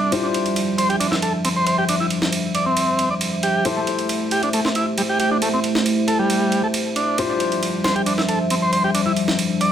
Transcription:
Already playing: G3 D4 E5
0.12 F3 D4 E4 F4 G4 C5, ride
0.23 D4
0.34 ride
0.46 ride
0.56 ride
0.78 C5, ride
0.89 G4, ride
1.00 D4, ride
1.11 E4, snare
1.22 A4, ride
1.45 C4, ride
1.56 C5
1.67 C5, ride
1.78 G4
1.89 D4, ride
2.00 E4
2.10 ride
2.22 snare
2.32 ride
2.55 D5, ride
2.66 C4
2.77 ride
2.99 ride
3.11 D5
3.21 ride
3.43 G4, ride
3.64 A3 E4 G4 A4 C5, ride
3.77 A3
3.87 ride
3.99 ride
4.09 ride
4.31 G4, ride
4.43 D4, ride
4.53 A3, ride
4.65 C4, snare
4.75 E4, ride
4.98 G3, ride
5.09 G4
5.20 G4, ride
5.31 D4
5.42 A3, ride
5.53 C4
5.64 ride
5.75 snare
5.86 ride
6.08 A4, ride
6.19 G3
6.30 ride
6.52 ride
6.64 A4
6.74 ride
6.96 D4, ride
7.18 F3 G3 D4 E4 F4 G4 C5 E5, ride
7.29 D4
7.40 ride
7.52 ride
7.63 ride
7.84 C5, snare, ride
7.95 G4, ride
8.06 D4, ride
8.18 E4, snare
8.28 A4, ride
8.50 C4, ride
8.62 C5
8.73 C5, ride
8.84 G4
8.94 D4, ride
9.06 E4
9.16 ride
9.28 snare
9.39 ride
9.61 D5, ride

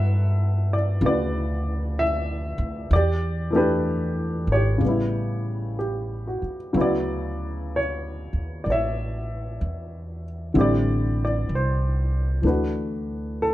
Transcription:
Already playing: G2 F#3 B3 E4 A4 B4 E5 F#5
0.73 D5
1.01 D2 C#3 F#4
1.05 B4 D5
1.99 E5
2.58 D2
2.91 E2 D5
2.96 G4
3.50 E3 A3
3.55 D4 G4 B4
4.47 G#1
4.52 G4 C#5
4.78 A1 C#3 G3
4.84 B3
4.89 E4
5.79 G4
6.27 F#4
6.42 muted upright bass stroke
6.73 D2 C#3 F#3 B3
6.77 E4 F#4
6.81 D5
7.76 C#5
8.33 D#2
8.64 A1 D5
8.70 C#5 E5
9.61 E2
10.54 A1 D3 G3 C4 E4
10.59 G4 D5
11.25 D5
11.49 C2
11.55 C5
12.42 D2 E3 A3 D4
12.47 F#4 B4
13.42 A4

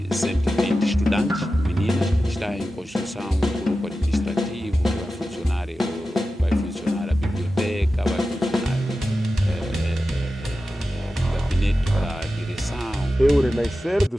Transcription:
0.11 snare
0.23 snare
0.35 kick
0.47 snare, hi-hat pedal
0.58 snare
0.70 high tom
0.82 high tom
0.94 kick
1.06 high tom
1.18 hi-hat pedal, high tom
1.30 mid tom
1.42 mid tom
1.53 kick
1.65 floor tom
1.77 floor tom
1.89 snare, hi-hat pedal
2.01 snare
2.12 kick
2.24 snare
2.36 snare
2.48 high tom
2.60 snare, hi-hat pedal
2.95 snare
3.19 snare
3.31 kick, hi-hat pedal
3.43 snare
3.55 snare
3.66 high tom
3.90 snare
4.02 kick, hi-hat pedal
4.13 high tom
4.26 snare
4.37 snare
4.62 floor tom
4.73 kick, hi-hat pedal
4.85 snare
4.97 snare
5.09 snare
5.21 snare
5.33 snare
5.45 kick, hi-hat pedal
5.80 snare
5.93 snare
6.05 snare
6.16 snare, hi-hat pedal
6.40 kick
6.51 high tom
6.63 high tom
6.75 snare
6.87 hi-hat pedal, high tom
7.11 kick
7.23 floor tom
7.35 snare
7.46 floor tom
7.57 snare, hi-hat pedal
7.82 kick
7.94 kick
8.06 snare
8.19 snare
8.31 snare, hi-hat pedal
8.42 snare
8.54 snare
8.66 C3, kick, ride
8.89 snare
9.01 A2, kick, hi-hat pedal, ride
9.25 ride
9.37 G2, kick, ride
9.48 E2, snare
9.60 C2, snare
9.73 E2, kick, hi-hat pedal, ride
9.96 ride
10.09 C2, kick, ride
10.44 A#1, kick, hi-hat pedal, ride
10.68 ride
10.80 G1, kick, ride
11.16 E1, kick, hi-hat pedal, ride
11.39 ride
11.51 F1, kick, ride
11.86 G1, kick, hi-hat pedal, ride
12.08 muted upright bass stroke, ride
12.22 A1, kick, ride
12.58 A#1, kick, hi-hat pedal, ride
12.80 muted upright bass stroke, ride
12.93 C2, kick, ride
13.29 D2, kick, hi-hat pedal, ride
13.52 ride
13.64 E2, kick, ride
13.99 G2, kick, hi-hat pedal, ride

